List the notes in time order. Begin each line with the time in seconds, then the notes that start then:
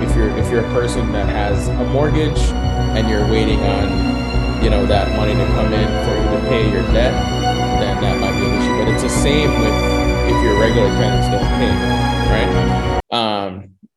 Already playing: B1 B2 B3 D4 F#4 B4
0.09 B2 D5 D6, taiko
0.24 B3
0.38 B2, taiko low-mid
0.52 B2
0.67 B2
0.81 B2
0.95 B2, taiko
1.09 B2
1.23 B2 E5 E6, taiko
1.37 B2
1.51 B2, taiko low-mid
1.65 B2, taiko
1.79 B3 D5 D6
1.93 B2
2.07 B2, taiko
2.21 B2
2.35 B1 B2 A#3 C#4 F#4 A#4 C#5 F#5 F#6, taiko
2.50 B3
2.64 B2, taiko low-mid
2.78 B2
2.92 B2
3.07 B2
3.21 B2, taiko
3.34 B2
3.48 B2 F5 F6, taiko
3.63 B2
3.78 B2, taiko low-mid
3.91 B2, taiko
4.06 B3
4.20 B2
4.34 B2, taiko
4.49 B2
4.62 B2 A3 E4 A4 C5 E5 E6, taiko
4.77 B3
4.91 B2, taiko low-mid
5.05 B2
5.19 B2
5.34 B2
5.48 B2, taiko
5.62 B2
5.74 B2 F#5 F#6, taiko
5.89 B2
6.04 B2, taiko low-mid
6.18 B2, taiko
6.32 B3 E5 E6
6.47 B2
6.61 B2, taiko
6.75 B2
6.88 B1 B2 F#3 D4 F#4 B4 F#5 F#6, taiko
7.04 B3
7.17 B2, taiko low-mid
7.31 B2
7.45 B2
7.59 B2
7.73 B2, taiko
7.87 B2
8.02 B2 D6 D7, taiko
8.16 B2
8.30 B2, taiko low-mid
8.44 B2, taiko
8.58 B3 B5 B6
8.72 B2
8.87 B2 B5 B6, taiko
9.01 B2 C6 C7
9.15 B2 D6 D7, taiko
9.29 B3
9.43 B2, taiko low-mid
9.58 B2
9.72 B2
9.86 B2
10.00 B2, taiko
10.15 B2
10.28 B2 B5 B6, taiko
10.43 B2
10.57 B2, taiko low-mid
10.71 B2, taiko
10.85 B3 F#5 F#6
10.99 B2
11.13 B2, taiko
11.28 B2
11.41 B1 B2 F#3 A#3 C#4 F#4 A#4 G#5 G#6, taiko
11.56 B3
11.70 B2, taiko low-mid
11.84 B2
11.99 B2
12.12 B2
12.26 B2, taiko
12.40 B2
12.54 B2 F#5 F#6, taiko
12.68 B2
12.83 B2, taiko low-mid
12.96 B2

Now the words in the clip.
if you're if you're a person that has a mortgage and you're waiting on you know that money to come in for you to pay your debt then that might be an issue. But it's the same with if your regular tenants don't pay, right? Um,